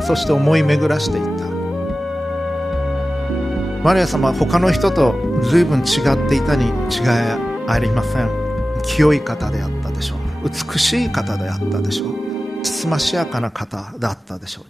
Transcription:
Already playing: upright bass D#2, tine electric piano F3 G#3 C4 D#4 G4, string section F3 G#3 C4 D#4 G5
0.04 flugelhorn F5
0.24 upright bass G#2, flugelhorn D#5
0.45 flugelhorn C#5
0.64 flugelhorn C5
0.88 flugelhorn A#4
1.05 upright bass F2, tine electric piano F3 G#3 C4 D#4 G#4
1.11 flugelhorn G#4
1.32 flugelhorn A4
1.50 flugelhorn A#4
1.72 flugelhorn C#5
1.89 upright bass E2, string section G3 B3 C#4 A4 F#5
2.73 upright bass C#2
3.29 tine electric piano G3 B3 C#4 E4 F#4
3.56 upright bass G1
4.12 tine electric piano G3 B3 C#4 E4 G4
4.39 upright bass A1
4.65 flugelhorn D#5
4.86 flugelhorn C#5
5.09 flugelhorn B4
5.22 upright bass G#1, tine electric piano G#3 A#3 C4 D#4 G4
5.26 string section D#3 G#3 C4 D#4 C5
5.31 flugelhorn C5
5.51 flugelhorn D#4
5.69 flugelhorn G4
5.92 flugelhorn A#4
6.05 upright bass F1, tine electric piano G#3 A#3 C4 D#4 G#4
6.15 flugelhorn C5
6.34 flugelhorn A#4
6.54 flugelhorn G4
6.75 flugelhorn F#4
6.89 upright bass G1
6.95 flugelhorn F4
7.16 flugelhorn G#4
7.36 flugelhorn G4
7.46 muted upright bass stroke
7.58 flugelhorn C5
7.73 upright bass G#1
8.55 upright bass A#1, string section C#3 F3 A#3 G#4
9.13 muted upright bass stroke
9.41 upright bass C#2
10.23 upright bass D#2, string section D#3 G5
11.06 upright bass G2
11.61 tine electric piano A#3 C4 D#4 G4 G#4
11.87 tine electric piano G#3 A#3 C4 D#4
11.92 string section D#4 C5 G5, tine electric piano G4

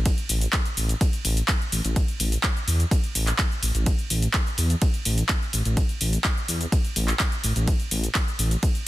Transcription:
Already playing: detuned saw bass A1
0.06 kick, closed hi-hat, ride, shaker
0.18 closed hi-hat, shaker
0.29 detuned saw bass A1, open hi-hat, shaker
0.41 closed hi-hat, shaker
0.53 kick, clap, closed hi-hat, ride, shaker
0.66 closed hi-hat, shaker
0.77 detuned saw bass A1, open hi-hat, shaker
0.89 closed hi-hat, shaker
1.01 kick, closed hi-hat, ride, shaker
1.13 closed hi-hat, shaker
1.25 detuned saw bass A1, open hi-hat, shaker
1.37 closed hi-hat, shaker
1.48 kick, clap, closed hi-hat, ride, shaker
1.61 shaker
1.72 detuned saw bass A1, open hi-hat, shaker
1.85 detuned saw bass A1, closed hi-hat, shaker
1.96 kick, closed hi-hat, ride, shaker
2.08 closed hi-hat, shaker
2.20 detuned saw bass A1, open hi-hat, shaker
2.32 closed hi-hat, shaker
2.43 kick, clap, closed hi-hat, ride, shaker
2.57 shaker
2.68 detuned saw bass E2, open hi-hat, shaker
2.80 closed hi-hat, shaker
2.91 kick, closed hi-hat, ride, shaker
3.04 closed hi-hat, shaker
3.15 detuned saw bass A1, open hi-hat, shaker
3.27 clap, closed hi-hat, shaker
3.39 kick, clap, closed hi-hat, ride, shaker
3.52 shaker
3.63 detuned saw bass A1, open hi-hat, shaker
3.75 detuned saw bass A1, closed hi-hat, shaker
3.86 kick, closed hi-hat, ride, shaker
3.99 closed hi-hat, shaker
4.10 detuned saw bass A1, open hi-hat, shaker
4.22 closed hi-hat, shaker
4.34 kick, clap, closed hi-hat, ride, shaker
4.47 shaker
4.58 detuned saw bass E2, open hi-hat, shaker
4.70 closed hi-hat, shaker
4.82 kick, closed hi-hat, ride, shaker
4.94 closed hi-hat, shaker
5.05 detuned saw bass A1, open hi-hat, shaker
5.18 closed hi-hat, shaker
5.29 kick, clap, closed hi-hat, ride, shaker
5.42 shaker
5.53 detuned saw bass A1, open hi-hat, shaker
5.65 detuned saw bass A1, closed hi-hat, shaker
5.77 kick, closed hi-hat, ride, shaker
5.89 closed hi-hat, shaker
6.01 detuned saw bass A1, open hi-hat, shaker
6.13 closed hi-hat, shaker
6.24 kick, clap, closed hi-hat, ride, shaker
6.37 shaker
6.48 detuned saw bass E2, open hi-hat, shaker
6.61 closed hi-hat, shaker
6.72 kick, closed hi-hat, ride, shaker
6.85 closed hi-hat, shaker
6.96 detuned saw bass A1, open hi-hat, shaker
7.08 clap, closed hi-hat, shaker
7.19 kick, clap, closed hi-hat, ride, shaker
7.32 closed hi-hat, shaker
7.44 detuned saw bass A1, open hi-hat, shaker
7.56 detuned saw bass A1, closed hi-hat, shaker
7.68 kick, closed hi-hat, ride, shaker
7.80 closed hi-hat, shaker
7.91 detuned saw bass A1, open hi-hat, shaker
8.04 closed hi-hat, shaker
8.15 kick, clap, closed hi-hat, ride, shaker
8.28 shaker
8.39 detuned saw bass A1, open hi-hat, shaker
8.51 closed hi-hat, shaker
8.63 kick, closed hi-hat, ride, shaker
8.75 closed hi-hat, shaker

